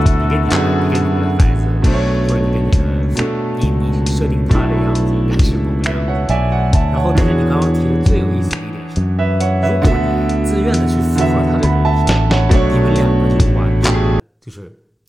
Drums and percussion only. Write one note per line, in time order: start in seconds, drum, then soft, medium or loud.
0.06 kick medium
0.06 closed hi-hat medium
0.51 clap loud
0.51 closed hi-hat medium
0.95 closed hi-hat soft
1.40 kick loud
1.40 closed hi-hat medium
1.84 kick medium
1.84 closed hi-hat medium
1.84 crash medium
2.29 closed hi-hat soft
2.73 kick medium
2.73 closed hi-hat medium
3.17 finger snap medium
3.17 closed hi-hat medium
3.62 closed hi-hat soft
4.06 closed hi-hat medium
4.51 kick medium
4.51 closed hi-hat medium
4.95 closed hi-hat soft
5.39 kick medium
5.39 closed hi-hat medium
5.84 finger snap medium
5.84 closed hi-hat medium
6.29 closed hi-hat soft
6.73 kick medium
6.73 closed hi-hat medium
7.18 kick medium
7.18 closed hi-hat medium
7.62 closed hi-hat soft
8.06 kick medium
8.06 closed hi-hat medium
8.51 finger snap loud
8.51 closed hi-hat medium
8.96 closed hi-hat soft
9.40 closed hi-hat medium
9.85 kick loud
9.85 closed hi-hat medium
10.29 closed hi-hat soft
10.74 closed hi-hat medium
11.18 closed hi-hat medium
11.63 closed hi-hat soft
12.07 snare loud
12.07 closed hi-hat medium
12.31 snare medium
12.51 kick loud
12.51 closed hi-hat medium
12.96 closed hi-hat medium
13.40 kick medium
13.40 closed hi-hat medium
13.84 clap loud
13.84 closed hi-hat medium